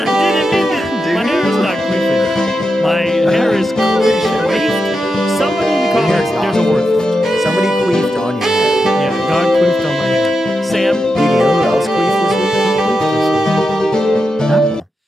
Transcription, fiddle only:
\new Staff \with { instrumentName = "Fiddle" } { \time 4/4 \key g \mixolydian \tempo 4 = 130 g'8 a'8 g'8 e'4 d'4 e'8~ | e'2~ e'8 r4. | g'8 a'8 g'8 e'4 d'4 f'8~ | f'2~ f'8 r4 b'8~ |
b'4. r8 a'4 g'8 g'8~ | g'8 e'2. r8 | f'8 g'8 f'8 g'4 a'4 g'8~ | g'2~ g'8 r4. | }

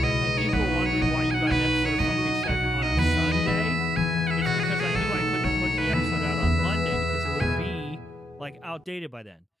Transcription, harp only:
\new Staff \with { instrumentName = "Harp" } { \time 9/8 \key e \major \tempo 4. = 122 b,8 fis8 dis'8 fis8 fis'8 dis'8 fis8 fis'8 dis'8 | fis8 fis'8 dis'8 fis8 fis'8 dis'8 fis8 fis'8 dis'8 | e8 b8 gis'8 b8 gis'8 b8 e8 b8 gis'8 | b,8 fis8 a8 fis8 dis'8 a8 fis8 dis'8 a8 |
e8 b8 gis'8 b8 b'8 gis'8 b8 b'8 gis'8 | <e, b, e b gis' b'>8 r1 | }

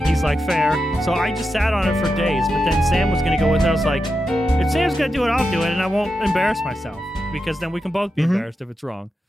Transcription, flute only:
\new Staff \with { instrumentName = "Flute" } { \time 4/4 \key g \major \tempo 4 = 135 g''8 fis''8 a''8 b''8 fis''4. r8 | d''4 a''8 a''8 gis''8 fis''4 e''8~ | e''8 d''8 e''8 fis''4. r4 | g''4. a''4. r8 b''8~ |
b''8 c'''8 b''8 a''8 g''4. r8 | }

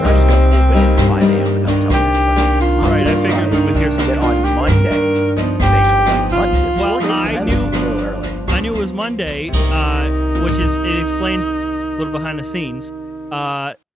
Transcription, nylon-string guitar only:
\new Staff \with { instrumentName = "Nylon-string guitar" } { \time 4/4 \key c \minor \tempo 4 = 128 << { <g bes ees'>4 r8 <g bes ees'>4 <g bes ees'>4 <ees bes d'>8~ | <ees bes d'>4 <ees bes d'>4 r8 <ees bes d'>4 <ees bes d'>8~ | <ees bes d'>4 <ees bes d'>4 r8 <ees bes d'>4 <f b ees'>8~ | <f b ees'>4 <f b ees'>4. r8 <f b>4~ |
<f b>8 <f b>4. <f b>2 | <c ees bes>1~ | <c ees bes>1 | } \\ { c2 g,2 | c2 g,2 | c2 g,2 | g,2 r2 |
g,2 r2 | r1 | r1 | } >> }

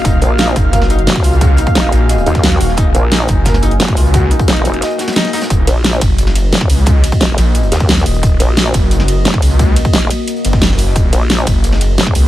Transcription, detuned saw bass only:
\new Staff \with { instrumentName = "Detuned saw bass" } { \clef bass \time 4/4 \key ees \minor \tempo 4 = 176 ees,,8 r4 ges,,4. r8 des,8~ | des,8 r4 bes,,4 r4 ees,,8 | ees,,8 r4 ges,,4. r8 des,8~ | des,8 r2. r8 |
ees,,8 r4 ges,,4. r8 des,8~ | des,8 r4 bes,,4 r4 ees,,8 | ees,,8 r4 ges,,4. r8 des,8~ | des,8 r2 ges,,4. |
ees,,8 r4 ges,,4. r8 des,8 | }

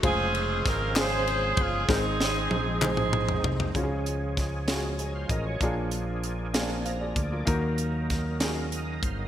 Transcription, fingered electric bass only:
\new Staff \with { instrumentName = "Fingered electric bass" } { \clef bass \time 6/8 \key des \major \tempo 4. = 64 f,,4 aes,,4. g,,8 | aes,,4 bes,,4. c,8 | des,2~ des,8 a,,8 | bes,,2~ bes,,8 d,8 |
ees,2~ ees,8 g,,8 | }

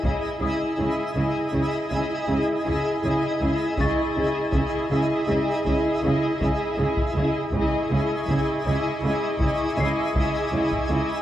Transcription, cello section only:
\new Staff \with { instrumentName = "Cello section" } { \clef bass \time 5/4 \key cis \minor \tempo 4 = 80 cis8 cis8 cis8 cis8 cis8 cis8 cis8 cis8 cis8 cis8 | cis8 cis8 cis8 cis8 cis8 cis8 cis8 cis8 cis8 cis8 | cis8 cis8 cis8 cis8 cis8 cis8 cis8 cis8 cis8 cis8 | }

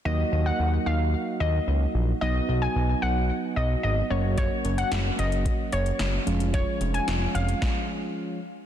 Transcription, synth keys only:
\new Staff \with { instrumentName = "Synth keys" } { \time 4/4 \key ees \minor \tempo 4 = 111 <ges bes ees' ges'>1 | <fis b dis' fis'>2.~ <fis b dis' fis'>8 <ges bes des' ges'>8~ | <ges bes des' ges'>2.~ <ges bes des' ges'>8 <f aes des' f'>8~ | <f aes des' f'>2.~ <f aes des' f'>8 r8 | }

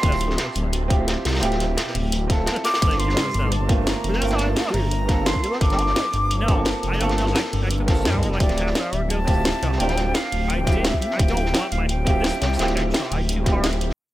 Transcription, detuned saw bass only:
\new Staff \with { instrumentName = "Detuned saw bass" } { \clef bass \time 4/4 \key g \minor \tempo 4 = 172 d,,4 r8 d,,4. r8 c,8 | d,,4 r8 d,,4. r4 | g,,4 r8 g,,4. r8 f,,8 | g,,4 r8 g,,4. r4 |
g,,4 r8 g,,4. r8 f,,8 | g,,4 r8 g,,4. g,8 f,,8 | d,,4 r8 d,,4. r8 c,8 | d,,4 r8 d,,4. r4 |
d,,4 r8 d,,4. r8 c,8 | d,,4 r8 d,,4. d,,4 | }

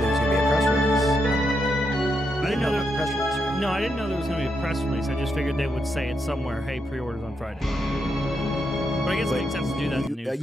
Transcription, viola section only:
\new Staff \with { instrumentName = "Viola section" } { \time 4/4 \key cis \phrygian \tempo 4 = 95 a'2 b'4 fis'4 | gis'2 e'2 | d''4 cis'2~ cis'8 r8 | cis'1 | }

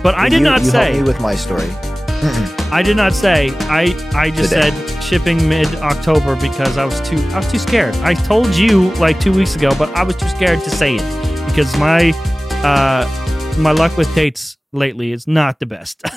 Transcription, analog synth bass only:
\new Staff \with { instrumentName = "Analog synth bass" } { \clef bass \time 4/4 \key ees \major \tempo 4 = 118 g,,8 g,,8 g,,8 g,,8 g,,8 g,,8 g,,8 g,,8 | ees,,8 ees,,8 ees,8 bes,,8 g,,8 g,,8 ees,,8 ees,,8 | ees,,8 ees,,8 ees,,8 ees,,8 ees,,8 ees,8 ees,,8 ees,,8 | d,8 d,8 d,,8 bes,,8 f,8 f,8 d,8 d,8 |
d,8 d,8 d,8 d,8 d,8 d,,8 d,,8 bes,,8 | c,8 c,8 g,,8 g,,8 ees,8 ees,8 c,8 c,8 | c,8 c,8 c,8 c,8 c,8 g,,8 c,8 c,8 | }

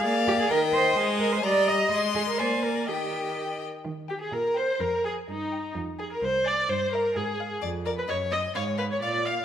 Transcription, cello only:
\new Staff \with { instrumentName = "Cello" } { \time 2/4 \key ees \major \tempo 4 = 128 r8 g'16 aes'16 bes'8 c''8 | r8 bes'16 c''16 d''8 ees''8 | r8 aes'16 bes'16 c''8 bes'8 | g'4. r8 |
ees4 bes,4 | f,4 g,4 | f,4 c,4 | g,4 aes,4 |
\key des \mixolydian f,4 ges,4 | aes,4 bes,4 | }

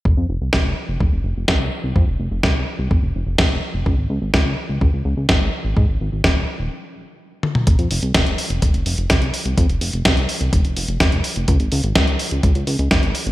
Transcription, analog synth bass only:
\new Staff \with { instrumentName = "Analog synth bass" } { \clef bass \time 4/4 \key f \minor \tempo 4 = 126 f,,16 f,16 f,,16 c,16 f,,16 f,,16 r16 f,,16 f,,16 f,,16 f,,16 f,,16 c,16 c,16 r16 c,16 | f,16 f,,16 f,,16 f,,16 c,16 c,16 r16 c,16 f,,16 f,,16 f,,16 f,,16 f,,16 f,,16 r16 f,,16 | des,16 aes,,16 des,16 aes,,16 des,16 des,16 r16 des,16 des,16 des,16 des,16 des,16 aes,,16 aes,,16 r16 aes,,16 | aes,16 aes,,16 aes,,16 aes,,16 ees,,16 ees,,16 r16 ees,,16 r2 |
f,,16 f,16 f,,16 c,16 f,,16 f,,16 r16 f,,16 f,,16 f,,16 f,,16 f,,16 c,16 c,16 r16 c,16 | f,16 f,,16 f,,16 f,,16 c,16 c,16 r16 c,16 f,,16 f,,16 f,,16 f,,16 f,,16 f,,16 r16 f,,16 | des,16 aes,,16 des,16 aes,,16 des,16 des,16 r16 des,16 des,16 des,16 des,16 des,16 aes,,16 aes,,16 r16 aes,,16 | }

